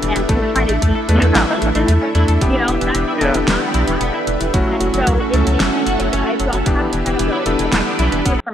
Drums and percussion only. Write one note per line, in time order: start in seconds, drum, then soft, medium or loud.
0.03 closed hi-hat medium
0.16 closed hi-hat medium
0.29 kick loud
0.29 closed hi-hat medium
0.56 closed hi-hat medium
0.69 closed hi-hat medium
0.82 kick medium
0.82 closed hi-hat medium
1.09 closed hi-hat medium
1.22 closed hi-hat medium
1.35 snare loud
1.35 closed hi-hat medium
1.62 closed hi-hat medium
1.75 closed hi-hat medium
1.88 closed hi-hat medium
2.15 closed hi-hat medium
2.28 closed hi-hat medium
2.41 kick loud
2.41 closed hi-hat medium
2.68 closed hi-hat medium
2.81 closed hi-hat medium
2.95 closed hi-hat medium
3.21 closed hi-hat medium
3.34 closed hi-hat medium
3.48 snare loud
3.48 closed hi-hat medium
3.74 closed hi-hat medium
3.88 closed hi-hat medium
4.01 closed hi-hat medium
4.27 closed hi-hat medium
4.41 closed hi-hat medium
4.54 kick loud
4.54 closed hi-hat medium
4.81 closed hi-hat medium
4.94 closed hi-hat medium
5.07 kick medium
5.07 closed hi-hat medium
5.34 closed hi-hat medium
5.47 closed hi-hat medium
5.60 snare loud
5.60 closed hi-hat medium
5.87 closed hi-hat medium
6.00 closed hi-hat medium
6.13 closed hi-hat medium
6.40 closed hi-hat medium
6.53 closed hi-hat medium
6.66 kick loud
6.66 closed hi-hat medium
6.93 closed hi-hat medium
7.06 closed hi-hat medium
7.19 closed hi-hat medium
7.46 closed hi-hat medium
7.59 closed hi-hat medium
7.72 snare loud
7.72 closed hi-hat medium
7.99 closed hi-hat medium
8.12 closed hi-hat medium
8.26 kick loud
8.26 closed hi-hat medium